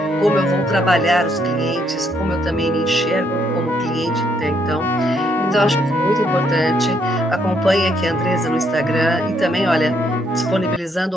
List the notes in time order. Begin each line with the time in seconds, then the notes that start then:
Already playing: D#3 G#3 D#4 D#5
0.09 B4
0.24 G#3 C#4 E4 C#5
0.28 C#3
0.46 B4
0.64 A#2 A#4
0.83 F#4
1.00 G#2 G#4
1.38 B2 F#4
1.58 G#4
1.72 D#3 C#4 D#4 G4
1.95 G#4
2.13 D#2 A#4
2.48 G#2 G#3 B3 D#4 G#4
2.52 G#2 B4
2.90 B2
3.29 A#2 C#5
3.49 B4
3.67 B2 B4 B5
3.86 G#4 G#5
4.04 A#2 A#4 A#5
4.42 F#2 G#4 G#5
4.78 B2 B3 D#4 F#4 F#5
4.98 E4 E5
5.16 D#3 F#4 F#5
5.52 C#3 G#4 G#5
5.71 A#4 A#5
5.89 D#3 B4 B5
6.25 C#3 F#4 F#5
6.44 A#4 A#5
6.62 B2 G#4 G#5
6.98 A#2 C#4 F#4 F#5
7.17 E4 E5
7.36 G#2 D#4 D#5
7.54 E4 E5
7.72 F#2 F#4 F#5
7.91 D#4 D#5
8.09 A#2 G#4 G#5
8.44 B2 B3 D#4 F#4 F#5
8.62 D#4 D#5
8.80 A#2 E4 E5
8.85 A#2
9.16 G#2 G#3 B3 D#4 D#5
9.20 G#2
9.35 C#4 C#5
9.53 B2 D#4 D#5
9.57 B2
9.90 A#2 E4 E5
10.08 F#4 F#5
10.26 B2 G#4 G#5
10.45 E4 E5
10.63 A#2 D#4 D#5